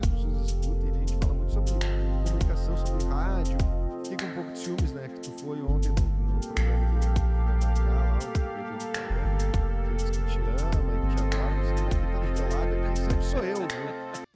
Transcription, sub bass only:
\new Staff \with { instrumentName = "Sub bass" } { \clef bass \time 4/4 \key f \mixolydian \tempo 4 = 101 f,,2~ f,,8 g,,4. | f,,2~ f,,8 r4. | r4. g,,4~ g,,16 r16 bes,,4~ | bes,,4.~ bes,,16 r4. f,,16 g,,8 |
f,,2~ f,,8 g,,4. | f,,2~ f,,8 r4. | }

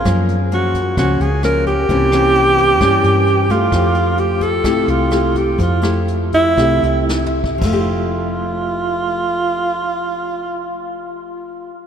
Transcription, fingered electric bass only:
\new Staff \with { instrumentName = "Fingered electric bass" } { \clef bass \time 4/4 \key f \major \tempo 4 = 125 ges,2 des,8 des,4. | c,2 g,8 g,4. | f,2 c,8 c,4. | f,2 c,8 c,4. |
f,,1~ | f,,1 | }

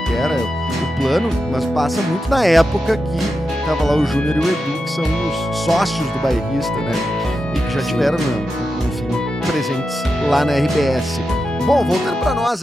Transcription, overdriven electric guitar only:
\new Staff \with { instrumentName = "Overdriven electric guitar" } { \clef bass \time 4/4 \key e \major \tempo 4 = 96 <e, b, e>8 <e, b,>8 <e, b,>8 <e, b, e>8 <e, b,>8 <e, b,>8 <e, b, e>8 <e, b,>8 | <cis e gis>8 <cis e>8 <cis e>8 <cis e gis>8 <cis e>8 <cis e>8 <cis e gis>8 <cis e>8 | <a, e a>8 <a, e>8 <a, e>8 <a, e a>8 <a, e>8 <a, e>8 <a, e a>8 <a, e>8 | <b, fis b>8 <b, fis>8 <b, fis>8 <b, fis b>8 <b, fis>8 <b, fis>8 <b, fis b>8 <b, fis>8 |
<e, b, e>8 <e, b,>8 <e, b,>8 <e, b, e>8 <e, b,>8 <e, b,>8 <e, b, e>8 <e, b,>8 | }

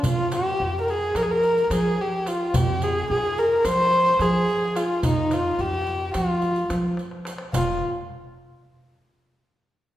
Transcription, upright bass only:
\new Staff \with { instrumentName = "Upright bass" } { \clef bass \time 9/8 \tempo 4. = 72 f,4 f,4 f4 f8 r4 | f,4 f,4 f4 f8 r4 | f,4 f,4 f4 f8 r4 | f,,8 r1 | }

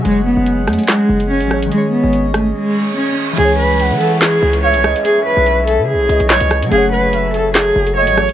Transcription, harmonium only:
<<
  \new Staff \with { instrumentName = "Harmonium" } { \time 4/4 \key cis \minor \tempo 4 = 144 << { fis''1 | dis''1 | gis'1~ | gis'1~ |
gis'1 | } \\ { gis'1~ | gis'1 | cis'1~ | cis'1 |
a1 | } >> }
  \new Staff \with { instrumentName = "Harmonium" } { \clef bass \time 4/4 \key cis \minor gis1 | cis'1 | e1~ | e1 |
fis1 | }
>>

